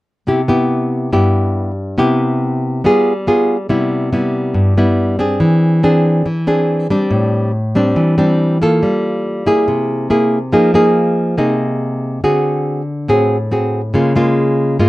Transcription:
0.27 C3 B3 E4 G4
0.48 B3 E4 G4
1.12 G2 B3 E4 G4
1.98 C3 B3 E4 G4
2.84 G3 B3 F4 G#4
3.27 B3 F4 G#4
3.69 C3 G3 B3 E4
4.13 G3 B3 E4
4.54 G2
4.77 G3 B3 E4
5.19 C4 D4 G#4
5.40 E3
5.83 C4 D4 G#4
6.26 E3
6.47 C4 D4 G#4
6.90 G3 C4 D4
7.11 A2
7.75 G3 C4 D4
7.96 E3
8.18 G3 C4 D4
8.62 A#3 F4 A4
8.83 G3
9.46 A#3 E4 G#4
9.68 C3
10.10 A#3 E4 G#4
10.53 F3 A#3 D#4 G#4
10.74 A#3 D#4 G#4
11.38 C3 A#3 D#4 G#4
12.24 D3 C4 F#4 G#4
13.08 A2 C4 F#4 G#4
13.52 C4 F#4 G#4
13.94 C#3 G#3 A#3 F4
14.16 G#3 A#3 F4
14.79 G#2 G#3 A#3 F4

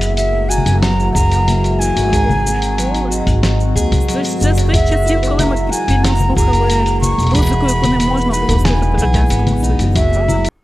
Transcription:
Already playing: F#1 E3 F#3 G#3 A#3 E4 F#4 G#4 E5 F#5
0.01 open hi-hat, shaker
0.17 A#3 F#4 E5, open hi-hat, shaker
0.49 F#4 G#5 A#5, shaker
0.58 low conga
0.66 F#1, open hi-hat, shaker
0.81 F#3 F#5 A#5, snare, open hi-hat, shaker
1.00 shaker
1.14 F#1 G#4 F#5 A#5, kick, shaker
1.32 open hi-hat, shaker
1.48 A#3 E5, open hi-hat, low conga, shaker
1.64 open hi-hat, shaker
1.79 E4 F#4 G#5, shaker
1.96 G#1 F#4, open hi-hat, shaker
2.13 G#2 D#3 G#3 C4 G#4 A#5, kick, open hi-hat, shaker
2.29 low conga, shaker
2.46 C4 F#5, shaker
2.62 open hi-hat, shaker
2.78 F#3 F#5, open hi-hat, shaker
2.94 open hi-hat, shaker
3.11 F#4 D#5, shaker
3.27 G#1, kick, open hi-hat, shaker
3.43 G#2 F#4, snare, open hi-hat, shaker
3.60 shaker
3.76 D#2 G#4 F#5, kick, shaker
3.92 kick, open hi-hat, low conga, shaker
4.08 F#3 F#5, open hi-hat, shaker
4.25 open hi-hat, shaker
4.41 F#1 F#4 F#5, shaker
4.58 open hi-hat, shaker
4.73 E3 F#3 A#3 G#4 E5 F#5, kick, open hi-hat, shaker
4.91 shaker
5.06 E4 F#4, shaker
5.23 open hi-hat, shaker
5.38 A#3 E5 A#5, open hi-hat, low conga, shaker
5.56 shaker
5.71 F#4 F#5 G#5, shaker
5.88 F#1, open hi-hat, shaker
6.04 F#3 F#5 A#5, snare, open hi-hat, shaker
6.20 low conga, shaker
6.36 F#1 G#4 F#5 A#5, kick, shaker
6.53 open hi-hat, shaker
6.69 A#3 F#4, open hi-hat, shaker
6.86 open hi-hat, shaker
7.01 F#4 A#5 C#6, low conga, shaker
7.18 E1, open hi-hat, shaker
7.23 open hi-hat
7.27 open hi-hat
7.31 B3 F#5 B5, kick, open hi-hat
7.35 E3 G#4, open hi-hat, shaker
7.39 open hi-hat
7.43 open hi-hat
7.47 open hi-hat
7.52 shaker
7.68 E4, shaker
7.84 open hi-hat, low conga, shaker
8.00 B3, open hi-hat, shaker
8.17 shaker
8.32 D#4 F#4 B5, shaker
8.49 E1, kick, open hi-hat, shaker
8.65 E3 G#5 B5, snare, open hi-hat, low conga, shaker
8.82 shaker
8.98 B1 G#4 F#5, kick, shaker
9.14 kick, open hi-hat, shaker
9.30 G#1 B3 F#5, open hi-hat, shaker
9.47 open hi-hat, low conga, shaker
9.62 B1 D#4 F#5, shaker
9.79 F#1, open hi-hat, shaker
9.95 E3 F#3 A#3 F#4 G#4 E5, kick, open hi-hat, shaker
10.13 shaker
10.28 E4 A#5, low conga, shaker
10.45 open hi-hat, shaker

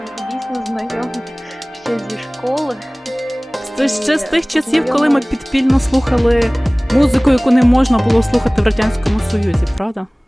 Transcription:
Already playing: G#3 C4 D#4 G4 G#4 A#4 C5 D5 F5, downlifter
0.07 closed hi-hat
0.18 G5, closed hi-hat
0.24 G#3 G5
0.31 closed hi-hat
0.42 closed hi-hat
0.55 closed hi-hat
0.66 closed hi-hat
0.79 closed hi-hat
0.90 F3 D#4 F4 G4 A4, closed hi-hat
1.03 closed hi-hat
1.08 A4
1.14 closed hi-hat
1.27 closed hi-hat
1.33 F5
1.38 closed hi-hat
1.51 closed hi-hat
1.62 closed hi-hat
1.75 closed hi-hat
1.86 C3 C4 D#4 F4 A#4 C5 D5, closed hi-hat, tambourine
1.99 closed hi-hat, tambourine
2.10 closed hi-hat, tambourine
2.23 closed hi-hat, tambourine
2.34 closed hi-hat, tambourine
2.47 closed hi-hat
2.57 closed hi-hat, tambourine
2.62 A#4 D5
2.70 closed hi-hat, tambourine
2.82 closed hi-hat, tambourine
2.95 closed hi-hat, tambourine
3.06 C5, closed hi-hat, tambourine
3.19 C5, closed hi-hat, tambourine
3.30 closed hi-hat, tambourine
3.43 closed hi-hat
3.54 G#3 D#4 G4 G#4 C5, closed hi-hat, tambourine
3.67 closed hi-hat, tambourine
3.77 D#5, closed hi-hat, tambourine
3.91 closed hi-hat, tambourine
4.02 closed hi-hat, tambourine
4.08 G#3 G5
4.15 closed hi-hat, tambourine
4.26 closed hi-hat, tambourine
4.39 closed hi-hat
4.50 closed hi-hat, tambourine
4.63 closed hi-hat, tambourine
4.74 F3 D#4 F4 G4 A4, closed hi-hat, tambourine
4.87 closed hi-hat, tambourine
4.98 closed hi-hat, tambourine
5.05 A4
5.10 closed hi-hat, tambourine
5.15 F5
5.22 closed hi-hat, tambourine
5.35 closed hi-hat
5.46 closed hi-hat, tambourine
5.58 closed hi-hat, tambourine
5.70 C2 C3 D#4 F4 A#4 D5, kick, closed hi-hat, crash, impact
5.83 snare, open hi-hat
5.94 closed hi-hat, open hi-hat
6.01 A#4
6.07 C2 C3 D#4 F4 A#4 D5, closed hi-hat
6.17 kick, snare, closed hi-hat
6.31 closed hi-hat
6.41 C2 C3 D#4 F4 A#4 D5, cross-stick, snare, closed hi-hat, open hi-hat
6.46 D5
6.55 cross-stick, closed hi-hat
6.66 kick, closed hi-hat
6.79 closed hi-hat
6.90 C2 C3 D#4 F4 A#4 C5 D5, cross-stick, open hi-hat
7.03 C5, kick, closed hi-hat
7.13 kick, snare, closed hi-hat
7.27 C2 G#3 D#4 F4 A#4 C5, snare, closed hi-hat
7.38 C4 F5, closed hi-hat, open hi-hat
7.51 snare, closed hi-hat
7.62 G#1 G#3 D#4 G4 G#4 C5, kick, closed hi-hat
7.75 closed hi-hat
7.86 G5, closed hi-hat, open hi-hat
7.92 G5
7.99 G#2 G#3 D#4 G4 G#4 C5, closed hi-hat
8.10 kick, snare, closed hi-hat
8.23 closed hi-hat
8.34 F1 F3 F4 G4 A4 D#5, closed hi-hat, open hi-hat
8.47 kick, cross-stick, closed hi-hat
8.58 D#4, kick, closed hi-hat
8.71 closed hi-hat, open hi-hat
8.81 F1 F3 F4 G4 A4 D#5, cross-stick, snare, closed hi-hat, open hi-hat
8.94 A4, closed hi-hat
9.05 kick, snare, closed hi-hat
9.19 F2 F3 F4 G4 A4 D5, snare, closed hi-hat
9.30 closed hi-hat, open hi-hat
9.42 closed hi-hat
9.54 C2 C3 D#4 F4 A#4 D5, kick, closed hi-hat
9.67 snare, open hi-hat

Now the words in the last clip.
ми дійсно знайомі ще зі школи. Це ще з тих часів, коли ми підпільно слухали музику, яку не можна було слухати в Радянському Союзі, правда?